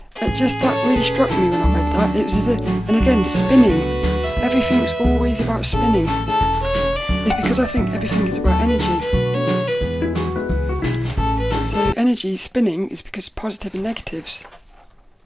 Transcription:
0.15 G#4
0.27 A1 C#3 E3 A3 C#4 G#4, brush sweep, kick
0.61 C#3 E3 A3 C#4 G#4 A4 C#5, snare, hi-hat pedal
0.83 A3 C#4 E4 G#4, snare
0.95 E1 C#3 E3 A3 C#4 G#4 B4, brush sweep, kick
1.30 C#3 E3 A3 C#4 E4 G#4 A4, snare, hi-hat pedal
1.51 D4 A4, snare
1.63 D2 D3 F#3 A3 C#4 F#4, brush sweep, kick
1.97 D3 F#3 A3 C#4 F#4, snare, hi-hat pedal
2.31 A1 D3 F#3 A3 C#4 F#4, brush sweep, kick
2.54 A3 C#4 D4 F#4
2.65 D3 F#3 A3 C#4 F#4, snare, hi-hat pedal
2.87 D4 F#4
3.00 D2 D3 F#3 A3 D4 F#4 B4, brush sweep, kick
3.34 B1 D3 F#3 A3 D4 F#4 A4 B4 C#5, snare, hi-hat pedal
3.55 A3 B3 D4 F#4, snare
3.68 C#2 D3 F#3 A3 D4 F#4 B4, brush sweep, kick
4.02 D2 D3 F#3 A3 D4 F#4 B4, snare, hi-hat pedal
4.24 B4 E5, snare
4.37 E2 E3 G#3 B3 E4 G#4, brush sweep, kick
4.70 E3 G#3 B3 E4 G#4, snare, hi-hat pedal
5.04 C#2 E3 G#3 B3 E4 G#4, brush sweep, kick
5.37 B1 E3 G#3 B3 E4 G#4, snare, hi-hat pedal
5.72 A1 C#3 E3 A3 C#4 E4 G#4 A4, brush sweep, kick
5.94 B4
6.06 C#3 E3 A3 C#4 G#4 A4, snare, hi-hat pedal
6.27 A3 C#4 E4 G#4 A4, snare
6.41 E1 C#3 E3 A3 C#4 G#4, brush sweep, kick
6.62 C#5
6.75 C#3 E3 A3 C#4 G#4, snare, hi-hat pedal
6.96 D5
7.09 D2 D3 F#3 A3 C#4 F#4, brush sweep, kick
7.30 F#5
7.43 D3 F#3 A3 C#4 F#4 E5, snare, hi-hat pedal
7.63 D5
7.77 A1 D3 F#3 A3 C#4 F#4 E5, brush sweep, kick
7.97 D5
8.10 D3 F#3 A3 C#4 F#4 D5, snare, hi-hat pedal
8.31 A3 B3 D4 F#4
8.45 D2 D3 F#3 A3 D4 F#4 A4 B4, brush sweep, kick
8.68 B4
8.79 D3 F#3 A3 D4 F#4 A4 B4, snare, hi-hat pedal
9.00 B4, snare
9.12 B2 D3 F#3 A3 D4 F#4 B4, brush sweep, kick
9.34 A3 B3 D4 F#4 C#5
9.46 D3 F#3 A3 D4 F#4 B4, snare, hi-hat pedal
9.68 B4, snare
9.81 E2 E3 G#3 B3 E4 G#4, brush sweep, kick
10.02 G#3 B3 E4 G#4
10.15 E3 G#3 B3 E4 F#4 G#4, snare, hi-hat pedal
10.36 G#3 B3 E4 F#4 B4
10.49 C#2 E3 G#3 B3 E4 G#4, brush sweep, kick
10.69 F#4
10.82 B1 E3 G#3 B3 E4 G#4, snare, hi-hat pedal
11.05 snare
11.16 A1 C#3 E3 A3 C#4 G#4 A4, brush sweep, kick
11.38 B4
11.50 C#3 E3 A3 C#4 G#4 A4, snare, hi-hat pedal
11.72 A3 C#4 E4 G#4 A4, snare
11.85 E1 C#3 E3 A3 C#4 G#4, brush sweep, kick

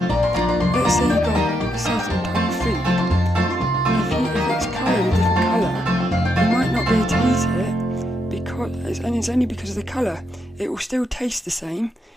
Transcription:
Already playing: C5
0.00 C4
0.09 A#1 A#2 F4 D5 A#5
0.23 A#4 C6
0.34 A#1 F3 A#3 D4 F4 D5 A#5
0.49 F4 A#5
0.59 C2 F2 D4 C6
0.74 A#3 D6
0.84 D2 F3 A#3 D4 F4 D5 A#5
0.98 A#3 D4 F4 A5
1.09 D#2 D#3 G4 D#5 G5
1.24 A#4 A5
1.35 G3 A#3 D#4 G4 D#5 A#5
1.49 A#4
1.60 A#1 A2 G4 G5
1.74 A#3 A5
1.85 G2 A#3 D#4 G4 D#5 G5 A#5
1.99 A#4 G5
2.10 F2 F4 C5 A5
2.24 F4
2.35 F3 A3 C4 F4 C5 A5
2.48 C4 F4
2.60 C2 C3 F4 C6
2.74 C4 A5
2.84 F3 A3 C4 F4 C5 A5
2.99 C4 F4 C6
3.10 F2 F4 A5
3.35 F3 A3 C4 F4 C5 A5
3.49 C4 F4 C6
3.60 C2 C3 F4
3.74 F4
3.85 F3 A3 C4 F4 C5 A5
3.99 C4 F4
4.10 D#2 D#3 G4 A#4 D#5
4.24 A#4 G5
4.35 G3 A#3 D#4 G4 D#5 A#5
4.49 D#4 G4 A#4 F5
4.61 A#1 A#2 G4 F5
4.75 A#3 A5
4.86 G3 A#3 D#4 G4 D#5 A#5
5.00 D#4 G4 A#4 A#5
5.11 F2 F4 A4 A5
5.25 F4
5.36 F3 A3 C4 F4 C5 A5
5.49 C4 F4
5.61 C2 C3 F4
5.75 C4
5.85 F3 A3 C4 F4 C5 A5
5.99 C4 F4
6.11 F1 F2 C4 F5
6.25 F4 G5
6.36 F3 A3 C4 F4 C5 F5 A5
6.49 C4 F4 F5
6.61 C2 C3 F4 A5
6.75 F4 C6
6.86 F3 A3 C4 F4 C5 F5 A5
7.00 C4 F4
7.10 F1 F2 C3 F3 A3 C4 F4 C5 F5 A5
7.14 C4 F4
7.18 A4

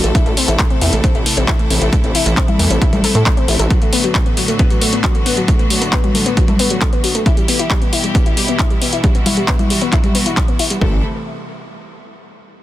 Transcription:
Already playing: D3 F#3 A3 F#4 A4
0.04 A1 A3, closed hi-hat
0.15 C3 E3 E4, kick, closed hi-hat
0.26 A1 A3, closed hi-hat
0.37 C4, open hi-hat
0.48 A1 E4, closed hi-hat
0.59 A3, kick, clap, closed hi-hat
0.70 C4, closed hi-hat
0.81 E2 E4, open hi-hat
0.93 A1 A3, closed hi-hat
1.04 C4, kick, closed hi-hat
1.15 A1 E4, closed hi-hat
1.26 A3, open hi-hat
1.37 A1 C4, closed hi-hat
1.48 E4, kick, clap, closed hi-hat
1.59 A3, closed hi-hat
1.70 A1 C4, open hi-hat
1.82 A1 E4, closed hi-hat
1.93 A3, kick, closed hi-hat
2.04 A1 C4, closed hi-hat
2.15 E4, open hi-hat
2.26 A1 A3, closed hi-hat
2.37 C4, kick, clap, closed hi-hat
2.48 E4, closed hi-hat, high conga
2.59 E2 A3, open hi-hat
2.70 A1 C4, closed hi-hat
2.82 E4, kick, closed hi-hat
2.93 A1 A3, closed hi-hat, high conga
3.04 A4, open hi-hat
3.15 A2 A3, closed hi-hat
3.26 A3, kick, clap, closed hi-hat
3.37 C4, closed hi-hat
3.48 A1 E4, open hi-hat
3.59 A1 A4, closed hi-hat
3.70 A2 D3 F#3 B3 F#4, kick, closed hi-hat
3.82 A3, closed hi-hat
3.93 B3, open hi-hat
4.04 F#3, closed hi-hat
4.15 kick, clap, closed hi-hat
4.26 B3, closed hi-hat
4.37 F#3, open hi-hat
4.48 A3, closed hi-hat
4.59 B3, kick, closed hi-hat
4.70 F#3, closed hi-hat
4.81 A3, open hi-hat
4.93 B3, closed hi-hat
5.04 F#3, kick, clap, closed hi-hat
5.15 A3, closed hi-hat
5.26 B3, open hi-hat
5.37 F#3, closed hi-hat
5.48 A3, kick, closed hi-hat
5.59 B3, closed hi-hat
5.70 F#3, open hi-hat
5.82 A3, closed hi-hat
5.93 B3, kick, clap, closed hi-hat
6.04 F#3, closed hi-hat, high conga
6.15 A3, open hi-hat
6.26 B3, closed hi-hat
6.37 F#3, kick, closed hi-hat
6.48 A3, closed hi-hat, high conga
6.59 B3, open hi-hat
6.70 F#3, closed hi-hat
6.81 kick, clap, closed hi-hat
6.93 B3, closed hi-hat
7.04 F#3, open hi-hat
7.15 A3, closed hi-hat
7.26 B2 E3 G3 E4 G4, kick, closed hi-hat
7.37 G3, closed hi-hat
7.48 B3, open hi-hat
7.59 E4, closed hi-hat
7.70 G3, kick, clap, closed hi-hat
7.82 B3, closed hi-hat
7.93 E4, open hi-hat
8.04 G3, closed hi-hat
8.15 B3, kick, closed hi-hat
8.26 E4, closed hi-hat
8.37 G3, open hi-hat
8.48 B3, closed hi-hat
8.59 E4, kick, clap, closed hi-hat
8.70 G3, closed hi-hat
8.82 B3, open hi-hat
8.93 E4, closed hi-hat
9.04 G3 F#4, kick, closed hi-hat
9.15 B3, closed hi-hat
9.26 E4, open hi-hat, high conga
9.37 G3, closed hi-hat
9.48 B3, kick, clap, closed hi-hat
9.59 E4, closed hi-hat, high conga
9.70 G3, open hi-hat
9.81 B3, closed hi-hat
9.92 E4, kick, clap, closed hi-hat
10.04 G3, closed hi-hat, high conga
10.15 B3, open hi-hat
10.26 E4, closed hi-hat
10.37 G3, kick, clap, closed hi-hat
10.48 B3, closed hi-hat
10.59 E4, open hi-hat
10.70 G3, closed hi-hat
10.81 A1 C3 E3 A3 E4 A4, kick

